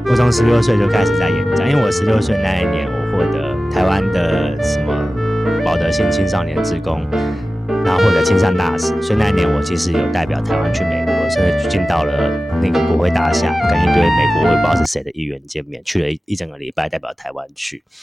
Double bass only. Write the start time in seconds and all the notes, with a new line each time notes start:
0.10 D2
0.66 A1
1.23 G1
1.79 G2
1.93 F2
2.06 E2
2.22 D2
2.35 D2
2.92 A1
3.47 D2
4.03 A1
4.59 D2
5.16 A1
5.71 D2
6.29 A1
6.85 D2
7.41 A1
7.98 E2
8.54 E2
9.11 D2
9.67 E2
10.23 A1
10.80 E2
11.36 D2
11.93 D2
12.49 E2
13.04 E2
13.61 D2
14.16 A1
14.72 D2